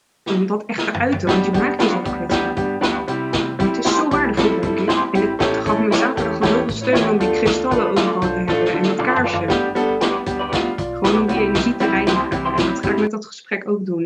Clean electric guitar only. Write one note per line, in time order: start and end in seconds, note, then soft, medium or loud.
1.79 1.93 D4 medium
1.79 1.94 G4 medium
1.79 1.94 B4 medium
2.81 2.96 D4 medium
2.81 2.96 G4 medium
2.81 2.96 B4 medium
3.85 3.99 E4 medium
3.85 3.99 G4 medium
3.85 3.99 C5 medium
4.88 5.02 E4 medium
4.88 5.02 G4 medium
4.88 5.02 C5 medium
5.91 6.05 E4 medium
5.91 6.05 G4 medium
5.91 6.05 C#5 medium
6.93 7.07 E4 medium
6.93 7.07 G4 medium
6.93 7.07 C#5 medium
7.96 8.10 F4 medium
7.96 8.10 A4 medium
7.96 8.11 D5 medium
8.99 9.12 F4 medium
8.99 9.13 A4 medium
8.99 9.13 D5 medium
9.24 9.35 F4 medium
9.24 9.35 A4 medium
9.24 9.36 D5 medium
10.01 10.15 G4 medium
10.01 10.15 B4 medium
10.01 10.16 D5 medium
10.39 10.51 G4 soft
10.39 10.51 B4 soft
10.39 10.50 D5 soft
11.04 11.18 G4 medium
11.04 11.18 B4 medium
11.04 11.18 D5 medium
12.07 12.21 E4 medium
12.07 12.21 G4 medium
12.07 12.21 C5 medium
12.45 12.57 E4 soft
12.45 12.56 G4 medium
12.45 12.56 C5 medium